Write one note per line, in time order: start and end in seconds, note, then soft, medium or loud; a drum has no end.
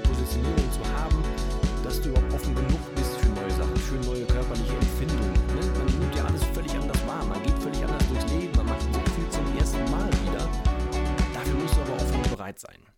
0.00 2.13 E4 medium
0.00 6.37 F#4 medium
0.00 2.13 A4 medium
0.00 4.25 F#5 medium
0.04 0.25 C#2 medium
0.04 0.41 A3 medium
0.04 0.41 C#4 medium
0.04 0.41 E4 medium
0.04 0.41 F#4 medium
0.04 6.37 B4 medium
0.04 kick loud
0.04 closed hi-hat medium
0.18 closed hi-hat medium
0.31 0.51 C#2 medium
0.31 closed hi-hat medium
0.44 0.81 A3 medium
0.44 0.81 C#4 medium
0.44 0.81 E4 medium
0.44 0.81 F#4 medium
0.44 closed hi-hat medium
0.58 0.78 F#1 medium
0.58 kick loud
0.58 snare loud
0.58 closed hi-hat medium
0.71 closed hi-hat medium
0.84 1.04 F#1 medium
0.84 1.21 A3 medium
0.84 1.21 C#4 medium
0.84 1.21 E4 medium
0.84 1.21 F#4 loud
0.84 closed hi-hat loud
0.97 closed hi-hat medium
1.11 1.31 F#1 medium
1.11 kick loud
1.11 closed hi-hat medium
1.24 1.60 A3 medium
1.24 1.60 C#4 medium
1.24 1.60 E4 medium
1.24 1.60 F#4 medium
1.24 closed hi-hat soft
1.37 1.57 F#1 medium
1.37 closed hi-hat loud
1.50 closed hi-hat medium
1.63 1.84 F#1 loud
1.63 1.90 A3 medium
1.63 1.90 C#4 medium
1.63 1.90 E4 medium
1.63 1.90 F#4 medium
1.63 kick loud
1.63 snare loud
1.63 closed hi-hat medium
1.77 closed hi-hat medium
1.90 2.10 F#1 medium
1.90 closed hi-hat loud
2.03 closed hi-hat medium
2.16 2.37 B1 loud
2.16 2.53 B2 medium
2.16 6.37 D3 medium
2.16 2.53 B3 medium
2.16 2.53 C#4 medium
2.16 2.53 D4 medium
2.16 2.53 F#4 medium
2.16 6.37 C#5 medium
2.16 kick loud
2.16 closed hi-hat medium
2.30 closed hi-hat medium
2.43 2.63 B1 medium
2.43 closed hi-hat loud
2.56 2.93 B2 medium
2.56 2.93 B3 medium
2.56 2.93 C#4 medium
2.56 2.93 D4 medium
2.56 2.93 F#4 medium
2.56 closed hi-hat medium
2.69 2.80 B1 loud
2.69 kick medium
2.69 snare loud
2.69 closed hi-hat medium
2.82 closed hi-hat medium
2.96 3.06 B1 loud
2.96 3.33 B2 medium
2.96 3.33 B3 medium
2.96 3.33 C#4 medium
2.96 3.33 D4 medium
2.96 3.33 F#4 loud
2.96 closed hi-hat loud
3.11 closed hi-hat medium
3.23 3.33 B1 loud
3.23 kick loud
3.23 closed hi-hat medium
3.36 3.73 B2 medium
3.36 3.73 B3 medium
3.36 3.73 C#4 medium
3.36 3.73 D4 medium
3.36 3.73 F#4 medium
3.36 closed hi-hat medium
3.49 3.70 B1 medium
3.49 closed hi-hat medium
3.62 closed hi-hat medium
3.76 3.96 F#1 loud
3.76 4.02 B2 medium
3.76 4.02 B3 medium
3.76 4.02 C#4 medium
3.76 4.02 D4 medium
3.76 4.02 F#4 medium
3.76 kick medium
3.76 snare medium
3.76 closed hi-hat medium
3.89 closed hi-hat medium
4.02 4.13 F#1 medium
4.02 closed hi-hat loud
4.15 closed hi-hat medium
4.29 4.50 F#1 medium
4.29 4.66 B2 medium
4.29 4.66 B3 medium
4.29 4.66 C#4 medium
4.29 4.66 D4 medium
4.29 4.66 F#4 medium
4.29 6.39 G#5 medium
4.29 kick loud
4.29 closed hi-hat medium
4.42 closed hi-hat medium
4.55 4.76 F#1 medium
4.55 closed hi-hat loud
4.69 5.05 B2 medium
4.69 5.05 B3 medium
4.69 5.06 C#4 medium
4.69 5.05 D4 medium
4.69 5.05 F#4 medium
4.69 closed hi-hat medium
4.81 5.02 B1 medium
4.81 kick loud
4.81 snare loud
4.81 closed hi-hat medium
4.95 closed hi-hat medium
5.09 5.29 B1 medium
5.09 5.45 B2 medium
5.09 5.45 B3 medium
5.09 5.45 C#4 medium
5.09 5.45 D4 medium
5.09 5.45 F#4 loud
5.09 closed hi-hat loud
5.22 closed hi-hat medium
5.35 5.56 B1 loud
5.35 kick loud
5.35 closed hi-hat medium
5.48 5.72 B2 medium
5.48 5.72 B3 medium
5.48 5.72 C#4 medium
5.48 5.72 D4 medium
5.48 5.72 F#4 medium
5.48 closed hi-hat medium
5.62 5.82 B1 medium
5.62 closed hi-hat loud
5.75 5.98 B2 medium
5.75 5.98 B3 medium
5.75 5.98 C#4 medium
5.75 5.98 D4 medium
5.75 5.98 F#4 medium
5.75 closed hi-hat medium
5.88 6.08 D2 loud
5.88 kick medium
5.88 snare loud
5.88 closed hi-hat medium
5.88 high tom medium
6.02 6.38 B2 medium
6.02 6.38 B3 medium
6.02 6.38 C#4 medium
6.02 6.38 D4 medium
6.02 6.38 G#4 loud
6.02 closed hi-hat medium
6.02 high tom medium
6.15 6.25 D2 loud
6.15 closed hi-hat loud
6.28 closed hi-hat medium
6.28 mid tom medium
6.41 6.62 F#1 medium
6.41 6.78 A3 medium
6.41 6.61 C#4 medium
6.41 6.78 C#4 medium
6.41 6.49 E4 loud
6.41 6.78 E4 medium
6.41 10.62 E4 medium
6.41 6.78 F#4 medium
6.41 12.35 F#4 medium
6.41 10.62 A4 medium
6.41 8.52 C#5 medium
6.41 12.35 F#5 medium
6.41 kick loud
6.41 closed hi-hat medium
6.55 closed hi-hat medium
6.68 6.88 F#1 medium
6.68 6.88 C#4 medium
6.68 6.76 E4 medium
6.68 closed hi-hat loud
6.81 7.18 A3 medium
6.81 7.18 C#4 medium
6.81 7.18 E4 medium
6.81 7.18 F#4 medium
6.81 closed hi-hat medium
6.94 7.05 F#1 loud
6.94 7.24 C#4 medium
6.94 7.02 E4 medium
6.94 kick loud
6.94 snare loud
6.94 clap loud
6.94 closed hi-hat medium
7.08 closed hi-hat medium
7.21 7.31 F#1 medium
7.21 7.58 A3 medium
7.21 7.58 C#4 medium
7.21 7.58 E4 medium
7.21 7.58 F#4 medium
7.21 closed hi-hat medium
7.34 7.74 C#4 medium
7.34 7.42 E4 medium
7.34 closed hi-hat medium
7.48 7.58 F#1 loud
7.48 kick loud
7.48 closed hi-hat medium
7.60 7.98 A3 medium
7.60 7.98 C#4 medium
7.60 7.98 E4 medium
7.60 7.98 F#4 medium
7.60 closed hi-hat medium
7.74 7.94 F#1 medium
7.74 closed hi-hat loud
7.87 8.07 A3 medium
7.87 7.95 F#4 medium
7.87 closed hi-hat medium
8.01 8.21 C#2 loud
8.01 8.27 A3 medium
8.01 8.27 C#4 medium
8.01 8.27 E4 medium
8.01 8.27 F#4 medium
8.01 kick loud
8.01 snare loud
8.01 clap medium
8.01 closed hi-hat medium
8.14 8.54 C#4 medium
8.14 8.22 E4 medium
8.14 closed hi-hat medium
8.27 8.37 C#2 medium
8.27 closed hi-hat loud
8.41 closed hi-hat medium
8.54 8.74 C#2 medium
8.54 8.90 A3 medium
8.54 8.90 C#4 medium
8.54 8.90 E4 medium
8.54 8.90 F#4 medium
8.54 12.35 B4 medium
8.54 kick loud
8.54 closed hi-hat medium
8.67 8.87 C#4 medium
8.67 8.75 E4 medium
8.67 closed hi-hat medium
8.80 9.01 C#2 medium
8.80 closed hi-hat loud
8.93 9.23 A3 medium
8.93 9.30 A3 medium
8.93 9.30 C#4 medium
8.93 9.30 E4 medium
8.93 9.30 F#4 medium
8.93 9.02 F#4 medium
8.93 closed hi-hat medium
9.07 9.27 F#1 medium
9.07 kick loud
9.07 snare loud
9.07 clap loud
9.07 closed hi-hat medium
9.20 closed hi-hat medium
9.33 9.54 F#1 medium
9.33 9.70 A3 medium
9.33 9.63 C#4 medium
9.33 9.70 C#4 medium
9.33 9.41 E4 medium
9.33 9.70 E4 medium
9.33 9.70 F#4 loud
9.33 closed hi-hat medium
9.46 closed hi-hat medium
9.60 9.80 F#1 loud
9.60 kick loud
9.60 closed hi-hat medium
9.73 10.10 A3 medium
9.73 10.13 C#4 medium
9.73 10.10 C#4 medium
9.73 9.81 E4 medium
9.73 10.10 E4 medium
9.73 10.10 F#4 medium
9.73 closed hi-hat medium
9.86 10.07 F#1 medium
9.86 closed hi-hat loud
10.00 closed hi-hat medium
10.13 10.33 F#1 loud
10.13 10.39 A3 medium
10.13 10.39 C#4 medium
10.13 10.39 E4 medium
10.13 10.39 F#4 medium
10.13 kick loud
10.13 snare loud
10.13 clap loud
10.13 closed hi-hat medium
10.26 10.56 A3 medium
10.26 10.34 C#4 medium
10.26 closed hi-hat medium
10.39 10.60 F#1 medium
10.39 closed hi-hat loud
10.53 closed hi-hat medium
10.65 10.86 B1 loud
10.65 11.03 B2 medium
10.65 12.35 D3 medium
10.65 11.03 B3 medium
10.65 11.03 C#4 medium
10.65 10.86 D4 medium
10.65 11.03 D4 medium
10.65 10.74 F#4 loud
10.65 11.03 F#4 medium
10.65 12.35 C#5 medium
10.65 kick loud
10.65 closed hi-hat medium
10.80 closed hi-hat medium
10.92 11.13 B1 medium
10.92 11.12 D4 medium
10.92 11.01 F#4 medium
10.92 closed hi-hat loud
11.05 11.43 B2 medium
11.05 11.43 B3 medium
11.05 11.43 C#4 medium
11.05 11.43 D4 medium
11.05 11.43 F#4 medium
11.05 closed hi-hat medium
11.19 11.30 B1 loud
11.19 11.49 D4 medium
11.19 11.27 F#4 loud
11.19 kick loud
11.19 snare loud
11.19 clap medium
11.19 closed hi-hat medium
11.32 closed hi-hat medium
11.46 11.56 B1 medium
11.46 11.82 B2 medium
11.46 11.82 B3 medium
11.46 11.82 C#4 medium
11.46 11.82 D4 medium
11.46 11.82 F#4 loud
11.46 closed hi-hat medium
11.59 11.99 D4 medium
11.59 11.67 F#4 medium
11.59 closed hi-hat medium
11.72 11.83 B1 loud
11.72 kick loud
11.72 closed hi-hat medium
11.86 12.22 B2 medium
11.86 12.22 B3 medium
11.86 12.22 C#4 medium
11.86 12.22 D4 medium
11.86 12.22 F#4 medium
11.86 closed hi-hat medium
11.99 12.19 B1 medium
11.99 closed hi-hat loud
12.12 12.32 B3 medium
12.12 12.20 G#4 medium
12.12 closed hi-hat medium
12.25 12.35 F#1 loud
12.25 12.35 B2 medium
12.25 12.35 B3 medium
12.25 12.35 C#4 medium
12.25 12.35 D4 medium
12.25 12.35 F#4 medium
12.25 kick medium
12.25 snare loud
12.25 clap medium
12.25 closed hi-hat medium